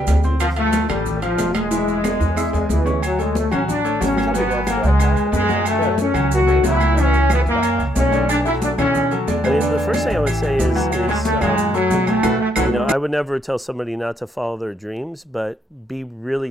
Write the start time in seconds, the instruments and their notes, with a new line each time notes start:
Already playing: grand piano G3 G4 G5
0.07 upright bass D2, high conga, high timbale, low timbale, maracas
0.23 grand piano C4 C5 C6, maracas
0.40 trombone section F3, high conga, high timbale, claves, maracas
0.56 grand piano F3 F4 F5, trombone section A3, high conga, high timbale, maracas
0.73 high conga, high timbale, low timbale, maracas
0.89 upright bass A1, trombone section G3, grand piano A3 A4 A5, high conga, low conga, high timbale, claves, maracas
1.06 high conga, low conga, maracas
1.22 grand piano F3 F4 F5, trombone section F3, high conga, high timbale, maracas
1.38 upright bass E1, high conga, high timbale, low timbale, maracas
1.55 grand piano G#3 G#4 G#5, trombone section G#3, high conga, high timbale, claves, maracas
1.71 grand piano E3 E4 E5, high conga, high timbale, maracas
1.88 high conga, maracas
2.04 grand piano G#3 G#4 G#5, high conga, low timbale, claves, maracas
2.20 upright bass E2, high timbale, maracas
2.37 grand piano E4 E5 E6, high conga, low timbale, claves, maracas
2.53 upright bass E2, grand piano G#3 G#4 G#5, high conga, low timbale, maracas
2.69 upright bass D2, trombone section E3, high conga, low timbale, maracas
2.86 grand piano C#4 C#5 C#6, low timbale, maracas
3.02 trombone section F#3, high conga, low agogo, claves, maracas
3.19 trombone section G#3, grand piano A3 A4 C#5, high conga, low agogo, maracas
3.35 trombone section A3, high conga, low timbale, maracas
3.51 upright bass A1, grand piano F#3 F#4 F#5, trombone section C#4, high conga, low conga, low agogo, claves, maracas
3.68 trombone section D4, high conga, low conga, maracas
3.84 grand piano A3 A4 C#5, high conga, low agogo, maracas
4.00 upright bass G#1, grand piano F#3 F#4 F#5, trombone section C#4, high conga, low timbale, low agogo, maracas
4.17 high conga, low agogo, claves, maracas
4.33 grand piano F#3 F#4 F#5, trombone section B3, high conga, low agogo, maracas
4.50 high conga, low agogo, maracas
4.67 grand piano F#3 F#4 F#5, trombone section A#3, high conga, low timbale, low agogo, claves, maracas
4.83 upright bass C#2, trombone section G#3, high conga, maracas
4.99 grand piano G#3 G#4 B4, high conga, low agogo, claves, maracas
5.16 upright bass F2, high conga, low agogo, maracas
5.32 upright bass F#2, grand piano G#3 G#4 B4, trombone section G#3, high conga, low timbale, maracas
5.49 grand piano F#3 F#4 F#5, high conga, low agogo, maracas
5.65 trombone section A3, high conga, low agogo, claves, maracas
5.81 grand piano A3 A4 C#5, high conga, low agogo, maracas
5.98 trombone section C#4, high conga, low timbale, maracas
6.14 upright bass C#2, grand piano F#3 F#4 F#5, high conga, low conga, low agogo, claves, maracas
6.30 trombone section F#4, high conga, maracas
6.47 grand piano A3 A4 C#5, high conga, low agogo, maracas
6.64 upright bass C#2, grand piano F#3 F#4 F#5, trombone section E4, high conga, low timbale, low agogo, maracas
6.80 high conga, low agogo, claves, maracas
6.97 grand piano E3 E4 E5, trombone section C#4, high conga, low agogo, maracas
7.13 high conga, low agogo, maracas
7.29 grand piano E3 E4 E5, trombone section B3, high conga, low timbale, low agogo, claves, maracas
7.46 upright bass F#2, trombone section A#3, high conga, maracas
7.63 grand piano A#3 A#4 C#5, high conga, low agogo, claves, maracas
7.79 upright bass C#2, high conga, low agogo, maracas
7.95 upright bass B1, grand piano A#3 A#4 C#5, trombone section C#4, high conga, low timbale, maracas
8.12 grand piano D3 D4 D5, high conga, low agogo, maracas
8.29 trombone section D4, high conga, low agogo, claves, maracas
8.45 grand piano F#3 F#4 A4, trombone section E4, low agogo, maracas
8.62 trombone section D4, high conga, low timbale, maracas
8.78 upright bass B2, grand piano D3 E4 C#5, trombone section C#4, high conga, low conga, low agogo, claves, maracas
8.95 high conga, low conga, maracas
9.11 grand piano F#3 F#4 A4, high conga, low agogo, maracas
9.28 upright bass E2, grand piano D3 D4 D5, high conga, low timbale, low agogo, maracas
9.44 trombone section B3, high conga, low agogo, claves, maracas
9.61 grand piano D3 D4 D5, high conga, low agogo, maracas
9.77 high conga, low agogo, maracas
9.93 grand piano D3 D4 D5, high conga, low timbale, low agogo, claves, maracas
10.10 upright bass A1, high conga, maracas
10.26 grand piano E3 E4 G4, high conga, low agogo, claves, maracas
10.42 high conga, low agogo, maracas
10.59 upright bass D2, trombone section E3, grand piano E3 E4 G4, high conga, low timbale, maracas
10.75 grand piano F#3 F#4 F#5, high conga, low agogo, maracas
10.92 trombone section F#3, high conga, low agogo, claves, maracas
11.08 trombone section G#3, grand piano A3 A4 C#5, high conga, low agogo, maracas
11.24 trombone section A3, high conga, low timbale, maracas
11.41 upright bass F#2, grand piano F#3 F#4 F#5, trombone section G#3, high conga, low conga, low agogo, claves, maracas
11.58 high conga, maracas
11.74 trombone section F#3, grand piano A3 A4 C#5, high conga, low agogo, maracas
11.90 upright bass B1, grand piano F#3 F#4 F#5, high conga, low timbale, low agogo, maracas
12.07 trombone section A3, high conga, low agogo, claves, maracas
12.23 upright bass B1, grand piano F#4 A4 B4, high conga, high timbale, claves, maracas
12.40 trombone section A3
12.56 upright bass B1, trombone section F#3, grand piano F#4 A4 B4, high conga, high timbale, claves, maracas
12.74 trombone section G#3
12.88 upright bass E2, grand piano D4 E4 G#4, claves, maracas